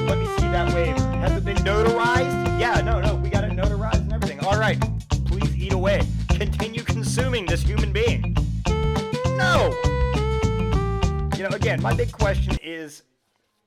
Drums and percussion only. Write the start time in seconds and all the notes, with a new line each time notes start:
0.08 closed hi-hat, high conga, low conga, claves, shekere
0.25 closed hi-hat, high conga
0.38 kick, closed hi-hat, high conga, shekere
0.55 kick
0.67 snare, closed hi-hat, claves, shekere
0.84 snare, closed hi-hat
0.97 closed hi-hat, high conga, shekere
1.13 high conga, claves
1.27 kick, open hi-hat, low conga, shekere
1.56 kick, closed hi-hat, high conga, claves, shekere
1.74 kick
1.86 snare, closed hi-hat, high conga, shekere
2.03 snare, claves
2.15 closed hi-hat, shekere
2.33 high conga
2.45 open hi-hat, high conga, low conga, claves, shekere
2.62 closed hi-hat, high conga
2.75 kick, closed hi-hat, high conga, shekere
2.92 kick
3.05 kick, snare, closed hi-hat, claves, shekere
3.23 snare
3.34 closed hi-hat, high conga, shekere
3.51 claves
3.63 kick, open hi-hat, low conga, shekere
3.93 kick, closed hi-hat, high conga, claves, shekere
4.10 kick
4.22 snare, closed hi-hat, high conga, shekere
4.39 snare, closed hi-hat, claves
4.52 snare, closed hi-hat, shekere
4.68 snare, high conga
4.81 closed hi-hat, high conga, low conga, claves, shekere
4.98 closed hi-hat, high conga
5.12 kick, closed hi-hat, high conga, shekere
5.29 kick, snare
5.41 snare, closed hi-hat, claves, shekere
5.60 snare, closed hi-hat
5.70 closed hi-hat, high conga, shekere
5.87 high conga, claves
6.00 kick, open hi-hat, low conga, shekere
6.19 snare
6.29 kick, closed hi-hat, claves, shekere
6.47 kick
6.60 snare, closed hi-hat, high conga, shekere
6.75 snare, claves
6.89 closed hi-hat, shekere
7.06 high conga
7.18 open hi-hat, high conga, low conga, claves, shekere
7.35 closed hi-hat, high conga
7.48 kick, closed hi-hat, high conga, shekere
7.65 kick, snare
7.78 kick, snare, closed hi-hat, claves, shekere
8.07 closed hi-hat, high conga, shekere
8.24 claves
8.36 kick, open hi-hat, low conga, shekere
8.66 kick, closed hi-hat, claves, shekere
8.83 kick, low conga
8.96 snare, closed hi-hat, high conga, shekere
9.12 snare, closed hi-hat, claves
9.25 closed hi-hat, shekere
9.42 high conga
9.55 closed hi-hat, high conga, low conga, claves, shekere
9.71 closed hi-hat, high conga
9.84 kick, closed hi-hat, high conga, shekere
10.01 kick
10.14 snare, closed hi-hat, claves, shekere
10.31 snare, closed hi-hat
10.43 closed hi-hat, high conga, shekere
10.59 high conga, claves
10.72 kick, open hi-hat, low conga, shekere
11.02 kick, snare, closed hi-hat, high conga, claves, shekere
11.19 kick
11.32 snare, closed hi-hat, high conga, shekere
11.48 snare, claves
11.62 closed hi-hat, shekere
11.78 snare, high conga
11.91 open hi-hat, high conga, low conga, claves, shekere
12.08 closed hi-hat, high conga
12.20 kick, snare, closed hi-hat, high conga, shekere
12.38 kick
12.50 kick, snare, closed hi-hat, claves, shekere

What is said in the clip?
Let me see that waiver. Has it been notarized? Yeah, no, no, we got it notarized and everything. All right, please eat away. Continue consuming this human being. No! You know, again, my big question is